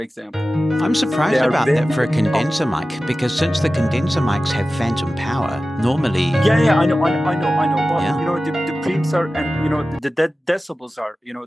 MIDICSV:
0, 0, Header, 1, 2, 480
1, 0, Start_track
1, 0, Tempo, 800000
1, 201, Time_signature, 4, 2, 24, 8
1, 678, Tempo, 761421
1, 2118, Tempo, 745342
1, 3558, Tempo, 726392
1, 4998, Tempo, 768246
1, 6348, End_track
2, 0, Start_track
2, 0, Title_t, "Harp"
2, 0, Program_c, 0, 46
2, 199, Note_on_c, 0, 44, 41
2, 201, Note_on_c, 0, 70, 49
2, 321, Note_on_c, 0, 51, 30
2, 421, Note_on_c, 0, 71, 43
2, 427, Note_on_c, 0, 59, 30
2, 559, Note_on_c, 0, 61, 27
2, 669, Note_on_c, 0, 66, 35
2, 673, Note_on_c, 0, 75, 54
2, 783, Note_off_c, 0, 61, 0
2, 790, Note_on_c, 0, 61, 30
2, 911, Note_off_c, 0, 59, 0
2, 914, Note_on_c, 0, 77, 53
2, 918, Note_on_c, 0, 59, 33
2, 1023, Note_off_c, 0, 51, 0
2, 1030, Note_on_c, 0, 51, 29
2, 1153, Note_off_c, 0, 75, 0
2, 1155, Note_off_c, 0, 59, 0
2, 1160, Note_on_c, 0, 59, 34
2, 1163, Note_on_c, 0, 75, 48
2, 1277, Note_off_c, 0, 51, 0
2, 1284, Note_on_c, 0, 51, 30
2, 1321, Note_off_c, 0, 77, 0
2, 1382, Note_off_c, 0, 59, 0
2, 1386, Note_on_c, 0, 73, 46
2, 1390, Note_on_c, 0, 59, 28
2, 1495, Note_off_c, 0, 61, 0
2, 1502, Note_on_c, 0, 61, 34
2, 1605, Note_off_c, 0, 66, 0
2, 1613, Note_on_c, 0, 66, 32
2, 1726, Note_off_c, 0, 59, 0
2, 1733, Note_on_c, 0, 59, 29
2, 1856, Note_off_c, 0, 71, 0
2, 1857, Note_off_c, 0, 51, 0
2, 1863, Note_on_c, 0, 51, 30
2, 1866, Note_on_c, 0, 71, 49
2, 1980, Note_off_c, 0, 59, 0
2, 1988, Note_on_c, 0, 59, 30
2, 2087, Note_off_c, 0, 75, 0
2, 2095, Note_on_c, 0, 42, 42
2, 2097, Note_on_c, 0, 75, 58
2, 2131, Note_off_c, 0, 51, 0
2, 2137, Note_off_c, 0, 44, 0
2, 2137, Note_off_c, 0, 70, 0
2, 2222, Note_on_c, 0, 49, 33
2, 2331, Note_off_c, 0, 73, 0
2, 2332, Note_on_c, 0, 56, 34
2, 2339, Note_on_c, 0, 73, 46
2, 2448, Note_off_c, 0, 61, 0
2, 2456, Note_on_c, 0, 61, 31
2, 2517, Note_off_c, 0, 75, 0
2, 2578, Note_off_c, 0, 66, 0
2, 2586, Note_on_c, 0, 66, 37
2, 2706, Note_on_c, 0, 68, 32
2, 2807, Note_off_c, 0, 71, 0
2, 2809, Note_off_c, 0, 66, 0
2, 2815, Note_on_c, 0, 66, 38
2, 2816, Note_on_c, 0, 71, 61
2, 2943, Note_off_c, 0, 61, 0
2, 2950, Note_on_c, 0, 61, 36
2, 3060, Note_off_c, 0, 66, 0
2, 3068, Note_on_c, 0, 66, 38
2, 3174, Note_off_c, 0, 61, 0
2, 3181, Note_on_c, 0, 61, 41
2, 3294, Note_off_c, 0, 66, 0
2, 3302, Note_on_c, 0, 66, 35
2, 3403, Note_off_c, 0, 68, 0
2, 3411, Note_on_c, 0, 68, 40
2, 3534, Note_off_c, 0, 66, 0
2, 3542, Note_on_c, 0, 66, 39
2, 3643, Note_off_c, 0, 56, 0
2, 3651, Note_on_c, 0, 56, 35
2, 3766, Note_off_c, 0, 49, 0
2, 3774, Note_on_c, 0, 49, 43
2, 3885, Note_off_c, 0, 56, 0
2, 3893, Note_on_c, 0, 56, 39
2, 4002, Note_off_c, 0, 73, 0
2, 4008, Note_on_c, 0, 44, 55
2, 4012, Note_on_c, 0, 73, 70
2, 4043, Note_off_c, 0, 49, 0
2, 4044, Note_off_c, 0, 42, 0
2, 4131, Note_on_c, 0, 51, 42
2, 4248, Note_on_c, 0, 75, 68
2, 4249, Note_off_c, 0, 59, 0
2, 4257, Note_on_c, 0, 59, 40
2, 4363, Note_off_c, 0, 61, 0
2, 4371, Note_on_c, 0, 61, 39
2, 4479, Note_on_c, 0, 70, 46
2, 4487, Note_on_c, 0, 78, 72
2, 4605, Note_off_c, 0, 71, 0
2, 4613, Note_on_c, 0, 71, 42
2, 4720, Note_off_c, 0, 70, 0
2, 4726, Note_on_c, 0, 70, 47
2, 4732, Note_on_c, 0, 80, 72
2, 4836, Note_off_c, 0, 61, 0
2, 4843, Note_on_c, 0, 61, 40
2, 4950, Note_off_c, 0, 78, 0
2, 4956, Note_off_c, 0, 70, 0
2, 4958, Note_on_c, 0, 78, 73
2, 4964, Note_on_c, 0, 70, 46
2, 5083, Note_off_c, 0, 61, 0
2, 5090, Note_on_c, 0, 61, 41
2, 5210, Note_off_c, 0, 70, 0
2, 5218, Note_on_c, 0, 70, 42
2, 5324, Note_off_c, 0, 71, 0
2, 5331, Note_on_c, 0, 71, 41
2, 5432, Note_off_c, 0, 70, 0
2, 5440, Note_on_c, 0, 70, 41
2, 5443, Note_on_c, 0, 77, 65
2, 5565, Note_off_c, 0, 59, 0
2, 5573, Note_on_c, 0, 59, 32
2, 5682, Note_off_c, 0, 51, 0
2, 5689, Note_on_c, 0, 51, 37
2, 5808, Note_off_c, 0, 59, 0
2, 5815, Note_on_c, 0, 59, 32
2, 5930, Note_off_c, 0, 68, 0
2, 5936, Note_off_c, 0, 77, 0
2, 5944, Note_on_c, 0, 77, 72
2, 5946, Note_on_c, 0, 39, 47
2, 5956, Note_off_c, 0, 78, 0
2, 5964, Note_off_c, 0, 44, 0
2, 5964, Note_off_c, 0, 51, 0
2, 5966, Note_off_c, 0, 59, 0
2, 5967, Note_off_c, 0, 66, 0
2, 5967, Note_off_c, 0, 71, 0
2, 6065, Note_on_c, 0, 46, 31
2, 6194, Note_on_c, 0, 58, 31
2, 6310, Note_off_c, 0, 61, 0
2, 6317, Note_on_c, 0, 61, 31
2, 6348, Note_off_c, 0, 39, 0
2, 6348, Note_off_c, 0, 46, 0
2, 6348, Note_off_c, 0, 56, 0
2, 6348, Note_off_c, 0, 58, 0
2, 6348, Note_off_c, 0, 61, 0
2, 6348, Note_off_c, 0, 70, 0
2, 6348, Note_off_c, 0, 73, 0
2, 6348, Note_off_c, 0, 75, 0
2, 6348, Note_off_c, 0, 77, 0
2, 6348, Note_off_c, 0, 80, 0
2, 6348, End_track
0, 0, End_of_file